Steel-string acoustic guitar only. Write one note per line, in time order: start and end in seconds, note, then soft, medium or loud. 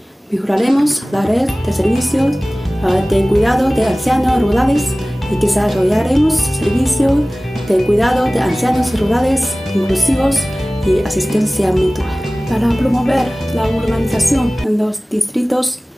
1.49 1.72 E3 medium
1.49 1.72 G3 medium
1.49 1.72 D4 medium
1.49 1.72 E4 medium
1.49 1.71 B4 loud
1.72 1.95 D4 soft
1.72 1.96 E4 soft
1.72 1.95 B4 soft
1.96 2.19 E3 medium
1.96 2.19 G3 medium
1.96 2.19 D4 medium
1.96 2.19 E4 medium
1.96 2.18 B4 medium
2.19 2.42 D4 soft
2.19 2.43 E4 soft
2.19 2.42 B4 medium
2.43 2.66 G3 medium
2.43 2.66 D4 medium
2.43 2.66 E4 medium
2.43 2.65 B4 medium
2.66 2.89 D4 soft
2.66 2.89 E4 soft
2.66 2.89 B4 medium
2.89 3.12 E3 medium
2.89 3.12 G3 medium
2.89 3.13 D4 medium
2.89 3.12 E4 medium
2.89 3.11 B4 medium
3.12 3.35 D4 soft
3.12 3.36 E4 medium
3.12 3.35 B4 medium
3.35 3.59 D3 medium
3.35 3.59 G3 medium
3.35 3.59 D4 medium
3.35 3.59 F#4 medium
3.35 3.58 B4 loud
3.59 3.82 D4 soft
3.59 3.82 F#4 soft
3.59 3.82 B4 medium
3.82 4.05 D3 medium
3.82 4.06 G3 medium
3.82 4.06 D4 medium
3.82 4.05 F#4 medium
3.82 4.04 B4 medium
4.05 4.28 D4 soft
4.05 4.29 F#4 soft
4.05 4.29 B4 medium
4.28 4.52 G3 medium
4.28 4.52 D4 medium
4.28 4.52 F#4 medium
4.28 4.51 B4 medium
4.52 4.75 D4 soft
4.52 4.76 F#4 medium
4.52 4.75 B4 medium
4.75 4.99 D3 medium
4.75 4.99 G3 medium
4.75 4.99 D4 medium
4.75 4.98 F#4 medium
4.75 4.97 B4 loud
4.99 5.23 D4 medium
4.99 5.22 F#4 soft
4.99 5.22 B4 medium
5.22 5.45 C3 medium
5.22 5.45 E3 medium
5.22 5.46 G3 loud
5.22 5.45 C4 medium
5.22 5.44 E4 loud
5.22 5.43 B4 loud
5.45 5.68 G3 soft
5.45 5.68 C4 soft
5.45 5.69 E4 medium
5.45 5.68 B4 medium
5.69 5.92 C3 medium
5.69 5.92 E3 medium
5.69 5.92 G3 medium
5.69 5.93 C4 medium
5.69 5.92 E4 medium
5.69 5.91 B4 medium
5.92 6.14 G3 soft
5.92 6.15 C4 soft
5.92 6.16 E4 medium
5.92 6.16 B4 medium
6.15 6.39 G3 medium
6.15 6.39 C4 medium
6.15 6.38 E4 medium
6.15 6.38 B4 medium
6.39 6.61 G3 soft
6.39 6.62 C4 soft
6.39 6.62 E4 soft
6.39 6.62 B4 medium
6.62 6.85 C3 medium
6.62 6.86 E3 medium
6.62 6.86 G3 medium
6.62 6.86 C4 medium
6.62 6.85 E4 medium
6.62 6.84 B4 loud
6.85 7.08 F#3 soft
6.85 7.08 B3 soft
6.85 7.09 D#4 medium
6.85 7.09 B4 medium
7.09 7.32 B2 medium
7.09 7.32 D#3 loud
7.09 7.32 F#3 medium
7.09 7.33 B3 medium
7.09 7.32 D#4 medium
7.09 7.31 B4 medium
7.32 7.55 F#3 soft
7.32 7.55 B3 soft
7.32 7.56 D#4 soft
7.32 7.55 B4 soft
7.55 7.79 B2 medium
7.55 7.79 D#3 medium
7.55 7.79 F#3 medium
7.55 7.79 B3 medium
7.55 7.78 D#4 medium
7.55 7.78 B4 medium
7.79 8.01 F#3 soft
7.79 8.02 B3 soft
7.79 8.02 D#4 soft
7.79 8.02 B4 medium
8.02 8.26 F#3 medium
8.02 8.26 B3 medium
8.02 8.25 D#4 medium
8.02 8.24 B4 medium
8.26 8.48 F#3 soft
8.26 8.49 B3 soft
8.26 8.49 D#4 medium
8.26 8.49 B4 medium
8.49 8.72 B2 medium
8.49 8.73 D#3 medium
8.49 8.73 F#3 medium
8.49 8.73 B3 medium
8.49 8.72 D#4 medium
8.49 8.71 B4 medium
8.72 8.96 F#3 soft
8.72 8.97 B3 soft
8.72 8.96 D#4 soft
8.72 8.96 B4 medium
8.96 9.19 E3 medium
8.96 9.20 G3 medium
8.96 9.20 D4 medium
8.96 9.19 E4 medium
8.96 9.18 B4 loud
9.19 9.42 D4 soft
9.19 9.42 E4 soft
9.19 9.42 B4 medium
9.43 9.66 E3 medium
9.43 9.66 G3 medium
9.43 9.66 D4 medium
9.43 9.65 E4 medium
9.43 9.64 B4 medium
9.65 9.88 D4 soft
9.65 9.88 E4 soft
9.65 9.89 B4 soft
9.88 10.12 G3 medium
9.88 10.13 D4 medium
9.88 10.12 E4 medium
9.88 10.11 B4 medium
10.12 10.34 D4 soft
10.12 10.35 E4 soft
10.12 10.35 B4 soft
10.35 10.59 E3 medium
10.35 10.59 G3 medium
10.35 10.59 D4 medium
10.35 10.59 E4 medium
10.35 10.58 B4 medium
10.59 10.82 D4 soft
10.59 10.83 E4 soft
10.59 10.82 B4 medium
10.82 11.06 D3 medium
10.82 11.06 G3 medium
10.82 11.06 D4 medium
10.82 11.05 F#4 medium
10.82 11.04 B4 medium
11.06 11.28 D4 soft
11.06 11.29 F#4 soft
11.06 11.29 B4 soft
11.29 11.53 D3 medium
11.29 11.53 G3 medium
11.29 11.52 D4 medium
11.29 11.52 F#4 medium
11.29 11.50 B4 medium
11.52 11.75 D4 soft
11.52 11.76 F#4 soft
11.52 11.76 B4 soft
11.75 12.00 G3 medium
11.75 12.00 D4 medium
11.75 11.99 F#4 medium
11.75 11.98 B4 medium
11.99 12.23 D4 soft
11.99 12.23 F#4 soft
11.99 12.23 B4 medium
12.23 12.47 D3 medium
12.23 12.47 G3 medium
12.23 12.47 D4 medium
12.23 12.45 F#4 medium
12.23 12.45 B4 medium
12.46 12.71 D4 soft
12.46 12.70 F#4 medium
12.46 12.70 B4 medium
12.70 12.94 C3 medium
12.70 12.94 E3 medium
12.70 12.94 G3 medium
12.70 12.94 C4 loud
12.70 12.93 E4 medium
12.70 12.92 B4 medium
12.94 13.16 G3 soft
12.94 13.17 C4 soft
12.94 13.17 E4 soft
12.94 13.17 B4 medium
13.17 13.41 C3 medium
13.17 13.41 E3 medium
13.17 13.41 G3 medium
13.17 13.41 C4 medium
13.17 13.40 E4 medium
13.17 13.39 B4 medium
13.40 13.63 G3 soft
13.40 13.63 C4 soft
13.40 13.64 E4 medium
13.40 13.64 B4 soft
13.64 13.88 G3 medium
13.64 13.88 C4 medium
13.64 13.87 E4 medium
13.64 13.86 B4 medium
13.87 14.10 G3 soft
13.87 14.10 C4 soft
13.87 14.11 E4 soft
13.87 14.11 B4 soft
14.11 14.35 C3 medium
14.11 14.35 E3 medium
14.11 14.35 G3 medium
14.11 14.35 C4 medium
14.11 14.35 E4 medium
14.11 14.34 B4 medium
14.35 14.58 F#3 soft
14.35 14.58 B3 soft
14.35 14.58 D#4 soft
14.35 14.58 B4 soft
14.58 14.64 B2 medium
14.58 14.64 D#3 medium
14.58 14.64 F#3 medium
14.58 14.64 B3 medium
14.58 14.64 D#4 medium
14.58 14.64 B4 medium